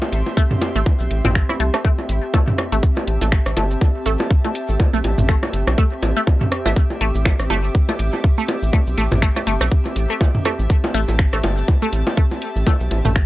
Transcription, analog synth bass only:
0.12 A1
0.75 A1
1.00 B1
1.11 A1
1.25 A1
1.60 C2
2.09 A1
2.72 A1
3.08 A1
3.21 A1
3.46 A1
3.57 G1
4.06 A1
4.69 A1
4.94 B1
5.04 A1
5.18 A1
5.53 G1
5.67 B1
6.03 A1
6.66 A1
7.01 A1
7.15 A1
7.39 A1
7.50 G1
7.99 A1
8.63 A1
8.87 B1
8.98 A1
9.12 A1
9.47 G1
9.61 B1
9.96 A1
10.59 A1
10.94 A1
11.09 A1
11.33 A1
11.44 G1
11.93 A1
12.56 A1
12.81 B1
12.91 A1
13.05 A1

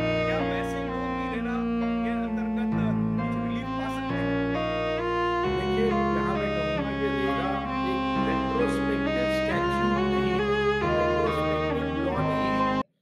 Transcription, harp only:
Already playing: A#1
0.39 C#5 F5 A#5
1.80 C#5 F5 A#5
2.72 A1
3.18 C5 F5 C6
4.09 A#1
4.54 A#4 F5 C#6
5.44 C#2
5.88 G#4 F5 C#6
7.24 G#4 F5
7.29 C#6
8.15 C2
8.60 G#4 G#5 D#6
9.51 C#2
9.95 C#5 G#5 C#6
10.83 D#2
11.26 A#4 G5 C#6
12.16 G#1
12.59 C5 G#5 C6

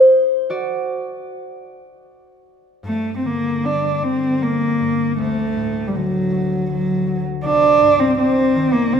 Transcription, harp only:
Already playing: D#4 C5 D#5
0.50 F#4 D5
2.83 G2
3.24 D3
3.63 G3
4.03 D3
4.41 G3
4.80 G2
5.18 D2
5.57 A2
5.94 D3
6.32 F#3
6.69 D3
7.06 F#3
7.44 C2
7.81 G2
8.18 C3
8.54 D#3
8.93 C3

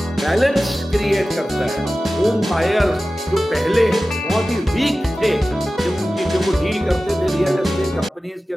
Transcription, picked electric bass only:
0.00 E2
0.27 E2
0.56 B1
0.74 E2
1.03 D2
1.30 E3
1.50 D2
1.77 D2
2.06 E2
2.25 G#2
2.52 E2
2.80 E2
2.99 E2
3.27 E2
3.54 E2
3.73 E2
4.02 E2
4.30 F#2
4.48 E2
4.67 E2
4.76 D2
5.05 E3
5.22 D2
5.51 D2
5.79 E2
5.97 G#2
6.25 E2
6.54 E2
6.81 E2
7.09 E2
7.27 D2
7.46 C#3
7.65 E2
7.93 E2

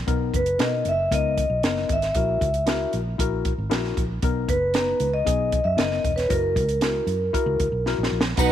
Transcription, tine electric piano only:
0.07 B3 D#4 A#4
0.58 B3 D#4 A#4
1.11 B3 D#4 A#4
1.64 B3 D#4 A#4
2.15 E4 F#4 A#4
2.66 E4 F#4 A#4
3.18 E4 F#4 A#4
3.70 E4 F#4 A#4
4.22 B3 D#4 A#4
4.74 B3 D#4 A#5
5.25 B3 D#4 G#4
5.77 B3 D#4 A#4
6.29 E4 F#4 A#4
6.81 E4 F#4 A#4
7.33 E4 F#4 A#4
7.86 E4 F#4 A#4
8.37 B3 D#4 A#5

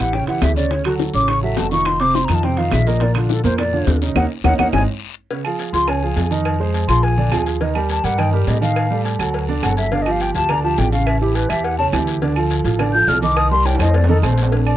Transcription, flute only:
0.00 F#5
0.14 G5
0.28 F#5
0.43 E5
0.57 D5
0.72 C#5
0.85 F#4
1.15 D6
1.29 C#6
1.43 E5
1.58 A5
1.71 C#6
1.86 C6
2.00 D6
2.15 C6
2.25 A#5
2.35 A5
2.44 G5
2.58 F5
2.73 E5
2.87 D#5
3.03 D5
3.16 F4
3.30 A4
3.45 C5
3.59 D5
4.17 F#5
4.45 F#5
4.59 F#5
4.74 G#5
5.74 C6
5.89 G#5
6.89 C6
7.03 G#5
7.91 A5
8.04 F#5
8.19 G5
8.33 A#4
8.48 D#5
8.62 F5
9.63 F#5
9.77 E5
9.92 F5
10.02 D#5
10.11 F5
10.21 G5
10.35 A5
10.50 A#5
10.63 A5
10.79 G5
10.92 F5
11.06 E5
11.21 G4
11.35 B4
11.49 E5
11.64 F#5
11.78 A5
12.94 G6
13.09 F6
13.23 D6
13.37 D#6
13.51 C6
13.66 G5
13.80 D#5
13.95 D5
14.09 A4

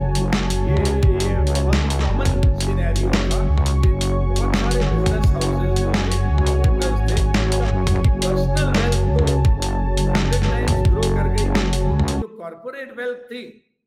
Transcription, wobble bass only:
Already playing: F#1
0.68 C#2
1.03 F#1
1.38 C#2
2.08 F#1
2.43 F#1
3.48 C#2
3.83 F#1
4.89 G#1
5.24 F#1
6.29 C#2
6.64 G#1
7.70 F#1
8.05 F#1
9.10 C#2
9.45 F#1
10.50 G#1
10.85 F#1
11.90 C#2

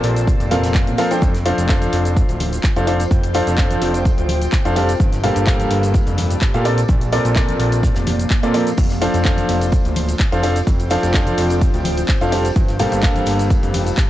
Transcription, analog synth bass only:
0.04 A#1
0.40 F1
0.87 A#1
1.22 F1
1.58 F1
1.93 F1
2.29 D1
2.76 F1
3.11 F1
3.47 F1
3.82 F1
4.18 D1
4.65 F1
5.00 G1
5.36 G1
5.71 G1
6.07 F1
6.54 A#1
6.89 A#1
7.25 A#1
7.60 A#1
7.96 F1
8.43 A#2
8.78 F1
9.14 F1
9.49 F1
9.85 D1
10.32 F1
10.67 F1
11.03 F1
11.38 F1
11.74 D1
12.21 F1
12.56 G1
12.92 G1
13.27 G1
13.63 F1

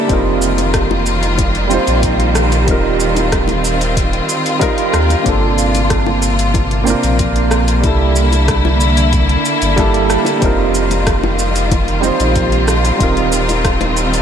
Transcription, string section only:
Already playing: A#3
0.09 D#3 G3 F4
2.67 C4 F4
5.27 C3 A#3
7.84 D3 E4
10.42 D#3 G3 F4
13.00 C4

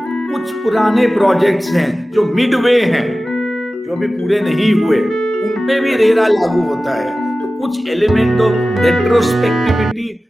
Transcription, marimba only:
0.07 B3
0.52 F#4
0.75 B3
0.98 A4
1.20 B3
1.43 F#4
1.66 B3
2.13 F#4
2.35 B3
2.58 A4
2.81 B3
3.05 F#4
3.27 B3
3.73 F#4
3.96 B3
4.19 A4
4.41 B3
4.64 F#4
4.88 B3
5.34 F#4
5.56 B3
5.79 A4
6.03 B3
6.25 F#4
6.48 B3
6.94 F#4
7.17 B3
7.40 A4
7.62 B3
7.85 F#4
8.08 B3
8.54 F#4
8.77 B3
9.00 F#4
9.23 D4
9.46 A4
9.69 B3

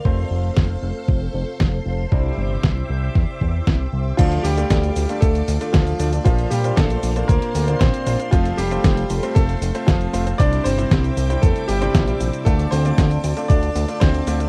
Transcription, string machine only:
Already playing: F5 C6
0.05 A4 C5
2.11 E5 G5 D6
4.19 A4 D5 F5 D6
6.25 C5 F5 C6
8.32 A4 C5
10.39 E5 G5 D6
12.46 A4 D5 A5

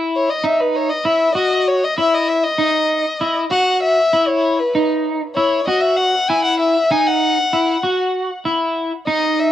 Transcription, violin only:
0.16 C#5
0.30 D#5
0.44 E5
0.60 B4
0.76 C#5
0.89 D#5
1.06 E5
1.34 D#5
1.67 C#5
1.84 D#5
1.98 E5
2.14 D#5
2.28 E5
2.44 D#5
3.51 F#5
3.83 E5
4.28 C#5
4.59 B4
5.36 C#5
5.67 D#5
5.81 E5
5.96 F#5
6.28 G#5
6.44 F#5
6.59 E5
6.91 G#5
7.07 F#5
9.07 D#5
9.40 E5

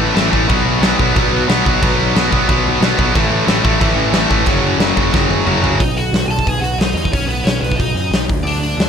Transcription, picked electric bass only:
0.00 A1
0.16 A1
0.33 A1
0.49 B1
0.65 B1
0.81 B1
0.99 B1
1.16 B1
1.32 B1
1.48 B1
1.66 B1
1.82 B1
1.98 B1
2.15 B1
2.32 B1
2.49 B1
2.65 B1
2.80 B1
2.98 B1
3.15 A1
3.30 A1
3.46 A1
3.64 A1
3.80 A1
3.95 A1
4.11 A1
4.30 A1
4.46 F#1
4.62 F#1
4.78 F#1
4.96 F#1
5.13 F#1
5.29 F#1
5.45 F#1
5.61 F#1
5.80 B1
6.12 B1
6.27 B1
6.46 B1
6.61 B1
6.78 B1
6.94 E2
7.13 B1
7.27 B1
7.44 B1
7.62 B1
7.79 B1
7.94 F#2
8.11 B1
8.28 D2
8.43 D2
8.77 D2

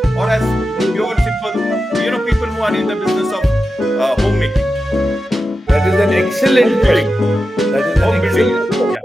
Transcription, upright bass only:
0.04 B1
1.18 A#1
2.32 D#2
3.44 G#1
4.17 G#1
4.56 C#2
5.69 F#2
6.84 G#2
7.96 F#2

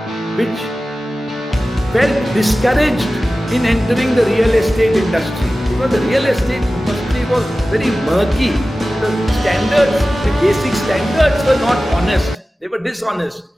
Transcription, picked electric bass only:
1.53 B1
1.78 B1
2.01 B1
2.25 A2
2.50 B1
2.74 B1
2.98 B1
3.23 A1
3.47 A1
3.71 A1
3.95 G2
4.19 A1
4.44 D2
4.69 A2
4.93 D2
5.17 A1
5.41 B1
5.66 B1
5.90 B1
6.14 A2
6.38 B1
6.62 B1
6.87 G1
7.10 A1
7.35 A1
7.59 A1
7.83 G2
8.07 C#2
8.32 D2
8.56 A2
8.79 A1
9.03 A2
9.28 G1
9.52 G1
9.76 G1
10.00 G1
10.24 G1
10.49 G1
10.72 G1
10.96 E2
11.20 D2
11.68 D2
11.92 D2
12.16 D2

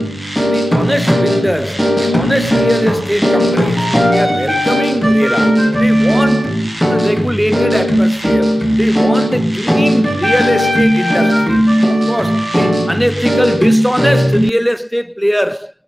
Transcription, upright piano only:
0.36 D4 G4 A#4
1.07 D4 G4 A#4
1.79 D4 G4 A#4
2.51 D4 G4 A#4
3.22 D4 G4 A#4
3.77 A#5
3.94 D4 G4 A#4 G5
4.12 D5
4.65 D4 G4 A#4
5.37 D4 G4 A4
6.09 D4 F#4 A4
6.81 D4 F#4 A4
7.52 D4 G4 A#4
8.24 D4 G4 A#4
8.95 D4 F#4 A4
9.67 D4 F#4 A4
10.39 D4 G4 A#4
11.11 D4 G4 A#4
11.83 D4 F#4 A4
12.54 D4 F#4 A4
13.25 D4 G4 A#4
13.97 D4 G4 A#4

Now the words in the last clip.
The honest builders, the honest real estate companies, they are welcoming RERA. They want a regulated atmosphere. They want a clean real estate industry. Of course, the unethical, dishonest real estate players